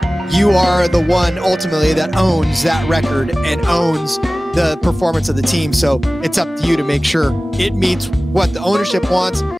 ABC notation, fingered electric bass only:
X:1
M:4/4
L:1/16
Q:"Swing 16ths" 1/4=100
K:Ddor
V:1 name="Fingered electric bass" clef=bass
D,, z D,, D,,3 A,,,2 z6 A,,, z | G,,, z G,,, G,,,3 D,,2 z6 D,, z | G,,, z G,,, G,,,3 D,,2 z6 D,, z | G,,, z G,,, G,,,3 D,,2 z6 D,, z |]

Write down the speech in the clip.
you are the one ultimately that owns that record and owns the performance of the team. So it's up to you to make sure it meets what the ownership wants,